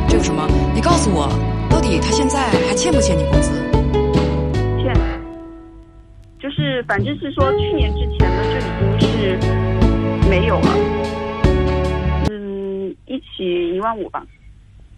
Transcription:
Already playing: fingered electric bass D2, felt piano A2 C#4 D4 F#4 A4, string section F#3 A3 E4 F#4, nylon-string guitar A4
0.08 felt piano C#4 D4 A4, nylon-string guitar F#4, kick, closed hi-hat
0.49 fingered electric bass C#2, felt piano C#4 D4 F#4, kick, closed hi-hat
0.89 fingered electric bass D2, felt piano C#4 D4 E4, nylon-string guitar E4, snare, closed hi-hat
1.30 fingered electric bass A1, closed hi-hat
1.70 fingered electric bass D2, felt piano D3 B3 D4 A4, string section B4, kick, closed hi-hat
1.92 snare
2.11 nylon-string guitar A4, closed hi-hat
2.51 felt piano B3 D4 A4, nylon-string guitar B4, snare, closed hi-hat
2.72 closed hi-hat
2.92 fingered electric bass D2, nylon-string guitar C#5, closed hi-hat
3.33 felt piano B3 D4 E4, nylon-string guitar D5, kick, closed hi-hat
3.73 fingered electric bass C#2, felt piano B3 D4 A4, nylon-string guitar A4, kick, closed hi-hat
3.93 nylon-string guitar G#4
4.13 fingered electric bass D2, felt piano B3 D4 B4, snare, closed hi-hat
4.54 fingered electric bass G#1, nylon-string guitar F#4, closed hi-hat
4.95 nylon-string guitar E4, kick, crash
6.58 high tom
6.98 mid tom
7.39 nylon-string guitar G#4, mid tom
7.59 mid tom
7.79 floor tom
8.00 floor tom
8.19 fingered electric bass A1, felt piano A2 E3 A3 C#4 A4, string section E3 A3 C#5, nylon-string guitar A4, kick, crash
8.42 snare
8.60 closed hi-hat
8.81 fingered electric bass A1
9.00 felt piano A3 C#4 A4, snare, closed hi-hat, tambourine
9.41 fingered electric bass G#1, nylon-string guitar F#4, closed hi-hat
9.82 felt piano A3 C#4 A4, nylon-string guitar E4, kick, closed hi-hat
10.22 fingered electric bass E2, kick, closed hi-hat
10.62 felt piano A3 C#4 G#4, nylon-string guitar G#4, snare, closed hi-hat, tambourine
11.04 closed hi-hat
11.44 fingered electric bass D2, felt piano A2 C#4 D4 F#4, string section F#3 F#4, nylon-string guitar F#4, kick, closed hi-hat
11.66 snare
11.84 closed hi-hat
12.05 fingered electric bass D2
12.25 tambourine

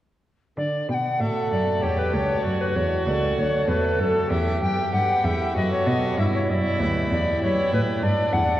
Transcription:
0.57 cello D3, pipe organ D3, recorder D5
0.89 cello B2, pipe organ B2, recorder G5
0.93 recorder F#5
1.20 cello A2, pipe organ A2 A3 F#4 A4, violin A4, recorder E5
1.51 cello F#2, pipe organ F#2, recorder D5
1.82 cello E2, pipe organ E2 A3 G4 A4, violin G4, recorder C#5
1.98 recorder B4
2.13 cello C#2, pipe organ C#2, recorder C#5
2.44 cello F#2, pipe organ F#2, violin F#4, recorder D5
2.61 recorder B4
2.76 pipe organ E2, cello E2, recorder C#5
3.06 cello C#2, pipe organ C#2 A3 F#4 A4, recorder D5
3.37 cello D2, pipe organ D2, recorder C#5
3.68 cello E2, pipe organ E2 A3 F#4 A4, violin A4, recorder B4
3.99 cello F#2, pipe organ F#2, recorder A4
4.30 cello E2, pipe organ E2, violin G4, recorder E5
4.61 cello F#2, pipe organ F#2, recorder G5
4.92 cello G2, pipe organ G2 G4 B4, recorder F#5
5.24 cello E2, pipe organ E2, recorder E5
5.56 cello F#2, pipe organ F#2 B3 A4 B4, violin F#4, recorder D#5
5.71 recorder C#5
5.86 cello B2, pipe organ B2, recorder D#5
6.18 cello G2, pipe organ G2, violin E4, recorder E5
6.34 recorder C#5
6.49 cello F#2, pipe organ F#2, recorder D5 D#5
6.80 cello D2, pipe organ D2 B3 G4 B4, recorder E5
7.11 cello E2, pipe organ E2, recorder D5
7.42 cello F#2, pipe organ F#2 B3 G4 B4, violin E4, recorder C#5
7.73 cello A2, pipe organ A2, recorder B4
8.02 cello G2, pipe organ G2, violin D4, recorder D5
8.33 cello E2, pipe organ E2, recorder F#5

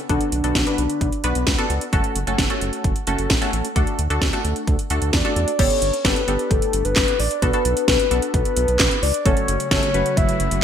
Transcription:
0.09 analog synth bass B1, analog polysynth B3 D4 F#4 A4, soft synth lead D4, kick, closed hi-hat
0.21 closed hi-hat
0.32 analog synth bass B1, soft synth lead D4, closed hi-hat
0.44 analog synth bass B1, analog polysynth B3 D4 F#4 A4, closed hi-hat
0.55 analog synth bass B1, kick, snare, closed hi-hat
0.67 analog polysynth B3 D4 F#4 B4, closed hi-hat
0.78 analog synth bass B1, closed hi-hat
0.90 closed hi-hat
1.01 analog synth bass B1, kick, closed hi-hat
1.12 closed hi-hat
1.24 analog synth bass B1, analog polysynth B3 D4 F#4 B4, closed hi-hat
1.35 analog synth bass B1, closed hi-hat
1.47 analog synth bass C#2, kick, snare, closed hi-hat
1.58 analog polysynth B3 D4 F#4 A4, closed hi-hat
1.70 analog synth bass C#2, closed hi-hat
1.81 closed hi-hat
1.93 analog synth bass F#1, analog polysynth A3 C#4 F#4 A4, kick, closed hi-hat
2.04 closed hi-hat
2.16 analog synth bass F#1, closed hi-hat
2.27 analog synth bass F#1, analog polysynth A3 C#4 F#4 A4, closed hi-hat
2.38 analog synth bass F#1, kick, snare, closed hi-hat
2.50 analog polysynth A3 C#4 F#4 A4, closed hi-hat
2.61 analog synth bass F#1, closed hi-hat
2.73 closed hi-hat
2.84 analog synth bass F#1, kick, closed hi-hat
2.96 closed hi-hat
3.07 analog synth bass F#1, analog polysynth A3 C#4 F#4 A4, closed hi-hat
3.18 analog synth bass F#1, closed hi-hat
3.30 analog synth bass A1, kick, snare, closed hi-hat
3.42 analog polysynth A3 C#4 F#4 A4, closed hi-hat
3.53 analog synth bass A1, closed hi-hat
3.65 closed hi-hat
3.76 analog synth bass D2, analog polysynth A3 D4 F#4 A4, kick, closed hi-hat
3.87 closed hi-hat
3.99 analog synth bass D2, closed hi-hat
4.10 analog synth bass D2, analog polysynth A3 D4 F#4 A4, closed hi-hat
4.22 analog synth bass D2, kick, snare, closed hi-hat
4.33 analog polysynth A3 D4 F#4 A4, closed hi-hat
4.45 analog synth bass D2, closed hi-hat
4.56 closed hi-hat
4.68 analog synth bass D2, kick, closed hi-hat
4.79 closed hi-hat
4.90 analog synth bass D2, analog polysynth A3 D4 F#4 A4, closed hi-hat
5.02 analog synth bass D2, closed hi-hat
5.13 analog synth bass E2, soft synth lead D5, kick, snare, closed hi-hat
5.25 analog polysynth A3 D4 F#4 A4, closed hi-hat
5.36 analog synth bass E2, closed hi-hat
5.48 closed hi-hat
5.59 analog synth bass G1, analog polysynth B3 D4 G4 A4, soft synth lead C#5, kick, closed hi-hat, crash
5.70 closed hi-hat
5.82 analog synth bass G1, closed hi-hat
5.94 closed hi-hat
6.05 analog synth bass G1, analog polysynth B3 D4 G4 A4, soft synth lead B4, kick, snare, closed hi-hat
6.16 closed hi-hat
6.28 analog synth bass G1, analog polysynth B3 D4 G4 A4, closed hi-hat
6.39 closed hi-hat
6.51 analog synth bass G1, soft synth lead A4, kick, closed hi-hat
6.62 closed hi-hat
6.73 analog synth bass G1, closed hi-hat
6.85 analog synth bass G1, soft synth lead B4, closed hi-hat
6.96 analog synth bass G1, kick, snare, clap, closed hi-hat
7.08 closed hi-hat
7.19 analog synth bass A1, soft synth lead D5, open hi-hat
7.31 closed hi-hat
7.42 analog synth bass B1, analog polysynth B3 D4 F#4 A4, soft synth lead B4, kick, closed hi-hat
7.53 analog polysynth B3 D4 F#4 A4, closed hi-hat
7.65 analog synth bass B1, closed hi-hat
7.77 closed hi-hat
7.88 analog synth bass B1, soft synth lead B4, kick, snare, closed hi-hat
7.99 closed hi-hat
8.11 analog synth bass B1, analog polysynth B3 D4 F#4 A4, closed hi-hat
8.22 closed hi-hat
8.34 analog synth bass B1, soft synth lead B4, kick, closed hi-hat
8.45 closed hi-hat
8.57 analog synth bass B1, closed hi-hat
8.68 analog synth bass B1, closed hi-hat
8.80 analog synth bass B1, kick, snare, clap, closed hi-hat
8.91 closed hi-hat
9.03 analog synth bass C#2, soft synth lead D5, open hi-hat
9.14 closed hi-hat
9.26 analog synth bass F#1, string machine C#3 F#3 A3 F#4, analog polysynth A3 C#4 F#4 A4, soft synth lead C#5, kick, closed hi-hat
9.37 closed hi-hat
9.48 analog synth bass F#1, closed hi-hat
9.60 closed hi-hat
9.71 analog synth bass F#1, analog polysynth A3 C#4 F#4 A4, soft synth lead C#5, kick, snare, closed hi-hat
9.83 closed hi-hat
9.94 analog synth bass F#1, analog polysynth A3 C#4 F#4 B4, closed hi-hat
10.06 closed hi-hat
10.17 analog synth bass F#1, soft synth lead E5, kick, closed hi-hat
10.29 closed hi-hat
10.40 analog synth bass F#1, closed hi-hat
10.51 analog synth bass F#1, closed hi-hat

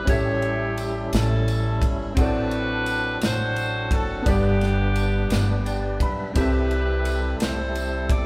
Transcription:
0.05 upright bass A1, tonewheel organ G3 C#4 E4 A4, grand piano C#4 G4, saxophone section E4 G4 C#5, kick, ride, tambourine
0.09 grand piano A2 A4 E5
0.42 ride
0.78 ride, tambourine
1.13 upright bass A1, saxophone section C#4 E4 A4, snare, ride, tambourine
1.48 ride, tambourine
1.82 upright bass G1, kick, ride
2.15 upright bass A1, grand piano A2 C4 F#4, tonewheel organ F#3 C4 D4 G#4, kick, ride, tambourine
2.19 saxophone section D4 F#4 B4, grand piano A4 D5
2.24 tonewheel organ A4
2.51 ride
2.86 ride, tambourine
3.22 upright bass A1, saxophone section F#4 C5, snare, ride, tambourine
3.56 ride, tambourine
3.91 upright bass F#1, saxophone section A4, kick, ride
4.22 upright bass G1, grand piano G2 B3 D4, tonewheel organ B3 B4, kick, ride
4.27 tonewheel organ G3 D4, saxophone section B3 D4 G4, grand piano G4 D5, tambourine
4.61 snare, ride
4.96 ride, tambourine
5.30 upright bass G1, snare, ride, tambourine
5.65 tonewheel organ D5, grand piano G5, ride, tambourine
6.00 upright bass B1, tonewheel organ E5, grand piano B5, kick, ride
6.34 upright bass C2, grand piano C3 C4 G4, tonewheel organ G3 C4 E4 A4, kick, ride, tambourine
6.38 saxophone section E4 G4 B4, grand piano A4 E5
6.71 ride
7.05 ride, tambourine
7.40 upright bass C2, saxophone section E4 C5, snare, ride, tambourine
7.45 saxophone section A4
7.75 ride, tambourine
8.10 upright bass G1, saxophone section D5, kick, ride

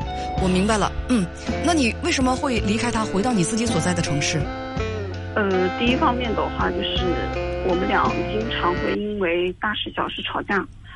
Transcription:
Already playing: fingered electric bass C#2, tonewheel organ E3 C#4 G4 B4
0.01 kick, ride
0.07 tonewheel organ G3 A3, electric slide guitar F#5
0.13 tonewheel organ B3 C4
0.18 tonewheel organ D4 E4
0.24 tonewheel organ F4 G4
0.29 tonewheel organ A4 B4
0.35 fingered electric bass D2, clean electric guitar D3 F#3 C4 E4, tonewheel organ C4 E4 A4 C5 F#5, kick, crash
0.75 ride
1.11 ride
1.46 fingered electric bass E2, clean electric guitar D3 F#3 C4 E4, snare, ride
1.52 tenor saxophone F3
1.84 ride
2.21 tenor saxophone F3, kick, ride
2.56 fingered electric bass A2, tenor saxophone A3, kick, ride
2.94 tenor saxophone D3, ride
3.30 tenor saxophone A3, snare, ride
3.66 fingered electric bass G2, clean electric guitar D3 F#3 C4 E4, tenor saxophone C4, snare, ride
4.03 tenor saxophone F3, ride
4.40 kick, ride
4.45 tenor saxophone C4
4.75 fingered electric bass F#2, tonewheel organ C#4 F4 G4 A#5, kick, ride
4.80 tenor saxophone A3
5.11 tonewheel organ C4 E4 A4 F#5, ride
5.51 tenor saxophone C4, ride
5.85 fingered electric bass D2, clean electric guitar D3 F#3 C4 E4, tenor saxophone F3, snare, ride
6.23 tenor saxophone C4, ride
6.59 tenor saxophone F3, kick, ride
6.95 fingered electric bass C2, tenor saxophone C4, kick, ride
7.33 tenor saxophone F3, ride
7.69 tenor saxophone C4, snare, ride
8.04 fingered electric bass B1, clean electric guitar D3 F#3 C4 E4, snare, ride
8.10 tenor saxophone F3
8.41 tenor saxophone D3, ride
8.77 kick, ride

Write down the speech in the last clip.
我明白了。嗯，那你为什么会离开他，回到你自己所在的城市？呃，第一方面的话，就是我们俩经常会因为大事小事吵架。